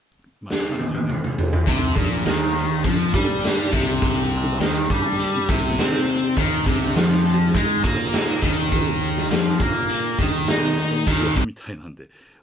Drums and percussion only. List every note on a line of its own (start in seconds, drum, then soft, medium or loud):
0.51 snare medium
0.79 high tom medium
0.94 high tom medium
1.09 mid tom medium
1.24 mid tom medium
1.38 floor tom medium
1.53 floor tom medium
1.67 kick loud
1.67 closed hi-hat loud
1.96 kick loud
1.96 closed hi-hat medium
2.26 snare loud
2.26 closed hi-hat medium
2.56 closed hi-hat medium
2.84 kick loud
2.84 closed hi-hat medium
3.14 kick loud
3.14 closed hi-hat medium
3.44 snare loud
3.44 closed hi-hat loud
3.73 kick loud
3.73 closed hi-hat medium
4.02 kick loud
4.02 closed hi-hat loud
4.32 closed hi-hat medium
4.60 snare loud
4.60 closed hi-hat medium
4.90 kick medium
4.90 closed hi-hat medium
5.19 closed hi-hat medium
5.49 kick loud
5.49 closed hi-hat medium
5.78 snare loud
5.78 closed hi-hat medium
6.08 closed hi-hat medium
6.37 kick loud
6.37 closed hi-hat medium
6.66 kick loud
6.66 closed hi-hat medium
6.82 snare soft
6.96 snare loud
6.96 closed hi-hat medium
7.25 closed hi-hat medium
7.55 kick loud
7.55 closed hi-hat medium
7.84 kick loud
7.84 closed hi-hat medium
8.13 snare loud
8.13 closed hi-hat loud
8.42 kick loud
8.42 closed hi-hat medium
8.72 kick loud
8.72 closed hi-hat medium
9.01 closed hi-hat medium
9.17 snare soft
9.31 snare loud
9.31 closed hi-hat loud
9.60 kick medium
9.60 closed hi-hat medium
9.89 closed hi-hat medium
10.19 kick loud
10.19 closed hi-hat medium
10.47 snare loud
10.47 closed hi-hat medium
10.78 closed hi-hat medium
11.07 kick loud
11.07 crash medium
11.36 kick loud
11.36 closed hi-hat medium